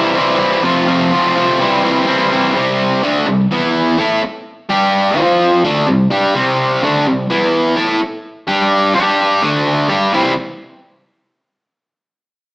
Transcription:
Already playing: distorted electric guitar C3 E3 G3 C4 E4
0.16 distorted electric guitar C3 E3 G3 C4 E4
0.40 distorted electric guitar G3 C4 E4
0.63 distorted electric guitar F2 C3 F3 A3 C4 F4
0.87 distorted electric guitar F3 A3 C4 F4
1.11 distorted electric guitar F3 A3 C4 F4
1.35 distorted electric guitar F2 C3 F3 A3 C4 F4
1.59 distorted electric guitar C3 E3 G3 C4 E4
1.83 distorted electric guitar G3 C4 E4
2.06 distorted electric guitar C3 E3 G3 C4 E4
2.32 distorted electric guitar G3 C4 E4
2.56 distorted electric guitar C3 G3 C4
3.03 distorted electric guitar D3 A3 D4
3.27 distorted electric guitar C3 G3
3.51 distorted electric guitar E3 B3 E4
3.98 distorted electric guitar A3 E4 A4
4.23 muted distorted electric guitar stroke
4.70 distorted electric guitar G3 D4 G4
5.17 distorted electric guitar F3 C4 F4
5.64 distorted electric guitar D3 A3 D4
5.88 distorted electric guitar C3 G3
6.10 distorted electric guitar G3 D4 G4
6.35 distorted electric guitar C3 G3 C4
6.82 distorted electric guitar D3 A3 D4
7.07 distorted electric guitar C3 G3
7.30 distorted electric guitar E3 B3 E4
7.77 distorted electric guitar A3 E4 A4
8.00 muted distorted electric guitar stroke
8.47 distorted electric guitar G3 D4 G4
8.95 distorted electric guitar G3 D4 G4
9.42 distorted electric guitar D3 A3 D4
9.89 distorted electric guitar G3 D4 G4
10.13 distorted electric guitar C3 E3 G3 C4 E4

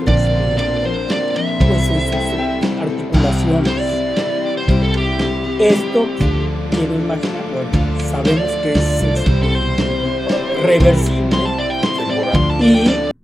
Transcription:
Already playing: string section F5 C6
0.05 fingered electric bass A#1, steel-string acoustic guitar A#2 D3 F3 C4 D4 A#4, overdriven electric guitar A#3 F4, reed electric piano D4 A#4 C5, string section A#4 D5, lead electric guitar D5, kick, ride
0.58 steel-string acoustic guitar F3 C4 D4 A#4, lead electric guitar D5, ride
0.82 steel-string acoustic guitar F3 C4 D4 A#4, lead electric guitar C5
1.08 steel-string acoustic guitar F3 C4 D4 A#4, lead electric guitar D5, snare, ride
1.34 steel-string acoustic guitar F3 C4 D4 A#4, lead electric guitar E5, ride
1.58 fingered electric bass C2, steel-string acoustic guitar C3 G3 C4, overdriven electric guitar E3, reed electric piano E4 A4 C5, string section A4 E5 G5, kick, ride
1.62 steel-string acoustic guitar E4 A4
2.11 steel-string acoustic guitar G3 C4 E4 A4, upright piano G5, ride
2.37 steel-string acoustic guitar C4 E4 A4, upright piano G5
2.61 steel-string acoustic guitar G3 C4 E4 A4, snare, ride
2.87 steel-string acoustic guitar C4 E4 A4
3.12 fingered electric bass C2, steel-string acoustic guitar C3 G3 C4 E4 G4, overdriven electric guitar E3, string section G4 C5 E5 C6, kick, crash
3.64 steel-string acoustic guitar G3 C4 E4 G4, lead electric guitar C5, snare, ride
3.80 lead electric guitar D5
3.91 steel-string acoustic guitar C4 E4 G4
4.16 overdriven electric guitar C3 E3, steel-string acoustic guitar G3 C4 E4 G4, snare, ride
4.57 lead electric guitar C5
4.68 fingered electric bass C2, steel-string acoustic guitar C3 G3 C4 E4 G4, overdriven electric guitar E3, kick, ride
4.83 lead electric guitar A4
4.94 lead electric guitar G4, ride
5.18 steel-string acoustic guitar G3 C4 E4 G4, snare, ride
5.44 steel-string acoustic guitar C4 E4 G4
5.70 overdriven electric guitar C3 E3, steel-string acoustic guitar G3 C4 E4 G4, snare, ride
6.20 fingered electric bass D2, steel-string acoustic guitar D3 F3 D4 F4 A4, overdriven electric guitar A3, string section A4 D5 F5 D6, kick, ride
6.72 steel-string acoustic guitar F3 D4 F4 A4, snare, ride
6.98 steel-string acoustic guitar D4 F4 A4
7.22 overdriven electric guitar D3 A3, steel-string acoustic guitar F3 D4 F4 A4, snare, ride
7.73 fingered electric bass D2, steel-string acoustic guitar D3 F3 D4 F4 A4, overdriven electric guitar A3, kick, ride
7.99 ride
8.25 steel-string acoustic guitar F3 D4 F4 A4, lead electric guitar C5, snare, ride
8.39 lead electric guitar D5
8.75 fingered electric bass D2, overdriven electric guitar D3 A3, steel-string acoustic guitar F3 D4 F4 A4, snare, ride
9.01 fingered electric bass C2, steel-string acoustic guitar D4 F4 A4
9.17 lead electric guitar C5
9.26 fingered electric bass C2, steel-string acoustic guitar C3 G3 C4 E4 C5, overdriven electric guitar E3, reed electric piano E4 G4 C5, string section G4 C5 E5 C6, kick, ride
9.42 lead electric guitar A4
9.55 lead electric guitar C5
9.78 steel-string acoustic guitar G3 C4 E4 C5, snare, ride
10.03 steel-string acoustic guitar C4 E4 C5
10.26 overdriven electric guitar C3 E3, steel-string acoustic guitar G3 C4, upright piano C#5, snare, ride
10.31 steel-string acoustic guitar E4 C5, upright piano D5
10.47 upright piano C5
10.64 upright piano A4
10.80 fingered electric bass C2, steel-string acoustic guitar C3 G3 C4 E4 C5, overdriven electric guitar E3, upright piano E4, kick, ride
11.06 ride
11.31 steel-string acoustic guitar G3 C4 E4 C5, lead electric guitar C6, snare, ride
11.45 lead electric guitar A5
11.58 lead electric guitar D5
11.70 lead electric guitar G5
11.83 overdriven electric guitar C3 E3, steel-string acoustic guitar G3 C4 E4 C5, lead electric guitar C6, snare, ride
11.98 lead electric guitar A5
12.08 steel-string acoustic guitar C4 E4 C5, lead electric guitar D5
12.23 lead electric guitar G5
12.34 fingered electric bass D2, steel-string acoustic guitar D3 F3 D4 F4 A4, overdriven electric guitar A3, reed electric piano F4 A4 D5, string section A4 D5 F5 D6, lead electric guitar C6, kick, ride
12.50 lead electric guitar A5
12.61 lead electric guitar D5
12.74 lead electric guitar G5
12.85 steel-string acoustic guitar F3 D4 F4 A4, lead electric guitar D5, snare, ride

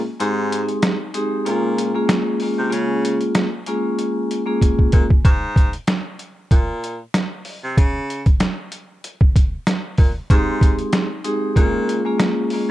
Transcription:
0.20 baritone saxophone G#2, vibraphone G#3 C4 D#4 G4 G#4, closed hi-hat
0.52 closed hi-hat
0.68 closed hi-hat
0.82 snare, closed hi-hat
1.14 vibraphone G#3 C4 D#4 G4 G#4, closed hi-hat
1.45 baritone saxophone A#2, vibraphone G#3 A#3 C#4 F4 G#4, closed hi-hat
1.78 closed hi-hat
1.95 vibraphone G#3 A#3 C#4 F4 G#4
2.08 vibraphone G#3 A#3 C#4 F4 G#4, snare, closed hi-hat
2.40 vibraphone G#3 A#3 C#4 F4 G#4, open hi-hat
2.59 baritone saxophone C3
2.69 baritone saxophone C#3, vibraphone G#3 A#3 C#4 F4 G#4, closed hi-hat
3.05 closed hi-hat
3.21 closed hi-hat
3.35 snare, closed hi-hat
3.66 vibraphone G#3 A#3 C#4 F4 G#4, closed hi-hat
3.99 closed hi-hat
4.31 closed hi-hat
4.46 vibraphone G#3 A#3 C#4 F4 G#4
4.62 kick, closed hi-hat
4.79 kick
4.92 baritone saxophone A#2, kick, closed hi-hat
5.10 kick
5.25 baritone saxophone G#2, kick, closed hi-hat
5.56 kick, closed hi-hat
5.73 closed hi-hat
5.87 snare, closed hi-hat
6.19 closed hi-hat
6.51 baritone saxophone A#2, kick, closed hi-hat
6.84 closed hi-hat
7.14 snare, closed hi-hat
7.45 open hi-hat
7.64 baritone saxophone C3
7.77 baritone saxophone C#3, kick, closed hi-hat
8.10 closed hi-hat
8.26 kick, closed hi-hat
8.40 snare, closed hi-hat
8.72 closed hi-hat
9.04 closed hi-hat
9.21 kick
9.36 kick, closed hi-hat
9.67 snare, closed hi-hat
9.98 baritone saxophone A#2, kick, open hi-hat
10.30 baritone saxophone G#2, vibraphone G#3 C4 D#4 G4 G#4, kick, closed hi-hat
10.61 kick, closed hi-hat
10.79 closed hi-hat
10.93 snare, closed hi-hat
11.24 vibraphone G#3 C4 D#4 G4 G#4, closed hi-hat
11.56 baritone saxophone A#2, vibraphone G#3 A#3 C#4 F4 G#4, kick, closed hi-hat
11.89 closed hi-hat
12.05 vibraphone G#3 A#3 C#4 F4 G#4
12.18 vibraphone G#3 A#3 C#4 F4 G#4, snare, closed hi-hat
12.50 vibraphone G#3 A#3 C#4 F4 G#4, open hi-hat

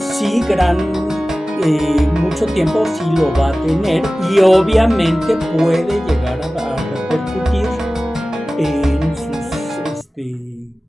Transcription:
Already playing: nylon-string guitar D#3 A#3 C#4 F#4, trombone C#4, flute F#4
0.10 cavaquinho A#4 C#5 F#5, pandeiro, tamborim, shaker
0.25 muted cavaquinho stroke, pandeiro, tamborim, shaker
0.41 nylon-string guitar A#3 C#4 F#4, cavaquinho A#4 C#5 F#5, pandeiro, shaker, surdo
0.60 nylon-string guitar A#2, cavaquinho D#4 A#4 C#5 F#5, trombone D#4, pandeiro, tamborim, shaker, surdo
0.79 nylon-string guitar A#3 C#4 F#4, pandeiro, tamborim, shaker
0.94 pandeiro, surdo
1.09 nylon-string guitar G#3 B3 F#4, cavaquinho A#4 C#5 F#5, pandeiro, shaker
1.29 nylon-string guitar D#3, cavaquinho D#4 G#4 B4 D#5, flute G#4, pandeiro, tamborim, shaker, surdo
1.47 nylon-string guitar G#3 B3 F#4, cavaquinho G#4 B4 D#5, pandeiro, shaker
1.62 trombone D#4, muted cavaquinho stroke, pandeiro, tamborim, shaker
1.78 cavaquinho G#4 B4 D#5, pandeiro, shaker, surdo
1.97 nylon-string guitar D#3 G#3 B3 F#4, pandeiro, tamborim, shaker, surdo
2.15 cavaquinho G#4 B4 D#5, pandeiro, tamborim, shaker
2.31 trombone C#4, cavaquinho D#4 G#4 B4 D#5, pandeiro, tamborim, shaker, surdo
2.46 nylon-string guitar F#3 B3 D#4, cavaquinho G#4 B4 D#5, pandeiro, shaker, surdo
2.66 nylon-string guitar G#2, trombone D#4, cavaquinho D#4 G#4 B4 F#5, flute F#4, pandeiro, shaker, surdo
2.85 cavaquinho G#4 B4 F#5, pandeiro, tamborim, shaker
2.99 trombone F4, muted cavaquinho stroke, pandeiro, tamborim
3.15 nylon-string guitar F#3 B3 D#4, cavaquinho G#4 B4 F#5, pandeiro, shaker, surdo
3.35 nylon-string guitar D#3, cavaquinho D#4 G#4 B4 F#5, pandeiro, tamborim, shaker, surdo
3.52 nylon-string guitar F#3 B3 D#4, trombone D#4, pandeiro, tamborim, shaker
3.67 trombone C#4, pandeiro, shaker, surdo
3.83 trombone C4, cavaquinho G#4 B4 F#5, pandeiro, shaker
4.03 nylon-string guitar C3 G3 A#3 E4, cavaquinho E4 A#4 C5 E5, flute G4, pandeiro, tamborim, shaker, surdo
4.21 cavaquinho A#4 C5 E5, pandeiro, shaker
4.35 nylon-string guitar G3 A#3 E4, trombone E4, muted cavaquinho stroke, pandeiro, tamborim
4.53 cavaquinho A#4 C5 E5, pandeiro, shaker, surdo
4.71 nylon-string guitar G2, trombone D4, pandeiro, tamborim, shaker, surdo
4.89 nylon-string guitar G3 A#3 E4, trombone C4, cavaquinho A#4 C5 E5, pandeiro, tamborim, shaker
5.05 trombone D#4, cavaquinho E4 A#4 C5 E5, pandeiro, tamborim
5.21 cavaquinho A#4 C5 E5, pandeiro, shaker, surdo
5.40 nylon-string guitar F3 B3 D#4 G#4, cavaquinho D#4 G#4 B4 F5, flute G#4, pandeiro, shaker, surdo
5.57 trombone C#4, cavaquinho G#4 B4 F5, pandeiro, tamborim, shaker
5.72 trombone B3, muted cavaquinho stroke, pandeiro, tamborim
5.89 nylon-string guitar B3 D#4 G#4, cavaquinho G#4 B4 F5, pandeiro, shaker, surdo
6.09 nylon-string guitar F3, cavaquinho D#4 G#4 B4 F5, flute B4, pandeiro, tamborim, shaker, surdo
6.27 nylon-string guitar B3 D#4 G#4, pandeiro, tamborim, shaker
6.42 pandeiro, shaker, surdo
6.57 trombone A#3, cavaquinho G#4 B4 F5, pandeiro, shaker
6.76 nylon-string guitar G#2 F#3 B3 D#4, trombone G#3, cavaquinho D#4 G#4 B4 F#5, flute B4, pandeiro, tamborim, shaker, surdo
6.95 cavaquinho G#4 B4 F#5, pandeiro, shaker
7.09 nylon-string guitar F#3 B3 D#4, trombone B3, muted cavaquinho stroke, pandeiro, tamborim
7.27 cavaquinho G#4 B4 F#5, pandeiro, shaker, surdo
7.46 nylon-string guitar D#3, pandeiro, tamborim, shaker, surdo
7.64 nylon-string guitar F#3 B3 D#4, cavaquinho G#4 B4 F#5, pandeiro, tamborim, shaker
7.78 trombone A#3, cavaquinho D#4 G#4 B4 F#5, pandeiro, tamborim, shaker, surdo
7.95 cavaquinho G#4 B4 F#5, pandeiro, shaker, surdo
8.15 nylon-string guitar A#2 F3 G#3 D4, cavaquinho D4 A#4 F5 G#5, flute A#4, pandeiro, shaker, surdo
8.32 nylon-string guitar F3 G#3 D4, cavaquinho A#4 F5 G#5, pandeiro, tamborim, shaker
8.46 trombone D4, muted cavaquinho stroke, pandeiro, tamborim, shaker
8.64 cavaquinho A#4 F5 G#5, pandeiro, shaker, surdo
8.83 nylon-string guitar F2, cavaquinho D4 A#4 F5 G#5, pandeiro, tamborim, shaker, surdo
9.02 nylon-string guitar F3 G#3 D4, pandeiro, tamborim, shaker
9.16 trombone A#3, pandeiro, shaker, surdo
9.33 cavaquinho A#4 F5 G#5, pandeiro, shaker
9.52 nylon-string guitar A#2 F3 G#3 D4, cavaquinho D4 A#4 F5 G#5, trombone D4, pandeiro, tamborim, shaker, surdo
9.69 cavaquinho A#4 F5 G#5, pandeiro, shaker
9.86 muted cavaquinho stroke, pandeiro, tamborim, shaker

